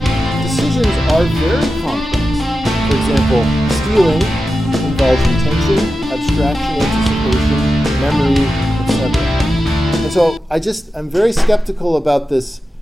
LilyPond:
<<
  \new Staff \with { instrumentName = "Lead electric guitar" } { \time 4/4 \key a \minor \tempo 4 = 116 c'4. e'8 e'4. d'8~ | d'8 c'8 a2 r8 d'16 c'16~ | c'4. e'8 e'4. d'8~ | d'8 c'8 a2 r8 d'16 c'16~ |
c'4 d'8 e'8 e'2 | }
  \new Staff \with { instrumentName = "Distorted electric guitar" } { \clef bass \time 4/4 \key a \minor <a, e a>8 <a, e>8 <a, e>8 <c g c'>8 <a, e>8 <d a d'>8 r4 | <a, e>8 r8 <a, e a>8 <g, d g>8 <d a d'>4 <c g c'>8 <a, e>8 | <a, e a>8 <a, e>8 <a, e>8 <c g c'>8 <a, e>8 <d a d'>8 r4 | <a, e>8 r8 <a, e a>8 <g, d g>8 <d a d'>4 <c g c'>8 <a, e>8 |
<a, e a>8 <a, e>8 <a, e>8 <c g c'>8 <a, e>8 <d a d'>8 r4 | }
  \new Staff \with { instrumentName = "Overdriven electric guitar" } { \clef bass \time 4/4 \key a \minor <a, e a>8 <a, e>8 <a, e>8 <c g c'>8 <a, e>8 <d a d'>8 r4 | <a, e>8 r8 <a, e a>8 <g, d g>8 <d a d'>4 <c g c'>8 <a, e>8 | <a, e a>8 <a, e>8 <a, e>8 <c g c'>8 <a, e>8 <d a d'>8 r4 | <a, e>8 r8 <a, e a>8 <g, d g>8 <d a d'>4 <c g c'>8 <a, e>8 |
<a, e a>8 <a, e>8 <a, e>8 <c g c'>8 <a, e>8 <d a d'>8 r4 | }
  \new Staff \with { instrumentName = "Overdriven electric guitar" } { \clef bass \time 4/4 \key a \minor <a, e a>8 <a, e>8 <a, e>8 <c g c'>8 <a, e>8 <d a d'>8 r4 | <a, e>8 r8 <a, e a>8 <g, d g>8 <d a d'>4 <c g c'>8 <a, e>8 | <a, e a>8 <a, e>8 <a, e>8 <c g c'>8 <a, e>8 <d a d'>8 r4 | <a, e>8 r8 <a, e a>8 <g, d g>8 <d a d'>4 <c g c'>8 <a, e>8 |
<a, e a>8 <a, e>8 <a, e>8 <c g c'>8 <a, e>8 <d a d'>8 r4 | }
  \new Staff \with { instrumentName = "Picked electric bass" } { \clef bass \time 4/4 \key a \minor a,,8 a,,8 a,,8 c,8 a,,8 d,8 r4 | a,,8 r8 a,,8 g,,8 d,4 c,8 a,,8 | a,,8 a,,8 a,,8 c,8 a,,8 d,8 r4 | a,,8 r8 a,,8 g,,8 d,4 c,8 a,,8 |
a,,8 a,,8 a,,8 c,8 a,,8 d,8 r4 | }
  \new DrumStaff \with { instrumentName = "Drums" } \drummode { \time 4/4 <hho bd>8 hho8 <hho sn>8 <hho bd>8 <hho bd>8 hho8 <hho sn>8 hho8 | <hho bd>8 hho8 <hho sn>8 <hho bd>8 <hho bd>8 hho8 <hho sn>8 hho8 | <hho bd>8 hho8 <hho sn>8 <hho bd>8 <hho bd>8 hho8 <hho sn>8 hho8 | <hho bd>8 hho8 <hho sn>8 <hho bd>8 <hho bd>8 hho8 <hho sn>8 hho8 |
<hho bd>8 hho8 <hho sn>8 <hho bd>8 <hho bd>8 hho8 <hho sn>8 hho8 | }
>>